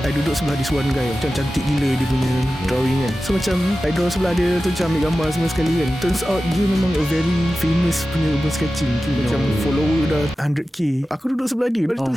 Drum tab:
CC |----------------|----------------|----------------|----------------|
HH |o-o-o-o-o-o-o-o-|o-o-o-o-o-o-o-o-|o-o-o-o-o-o-o-o-|o-o-o-o-o-o-o---|
SD |----o-------o---|----o-------o---|----o-------o---|----o-------o-o-|
FT |----------------|----------------|----------------|---------------o|
BD |o--o--o-o-----oo|o--o--o-o-----oo|o--o--o-o-----oo|o--o--o-o-------|

CC |x---------------|----------------|
HH |----------------|----------------|
SD |----------------|----------------|
FT |----------------|----------------|
BD |o---------------|----------------|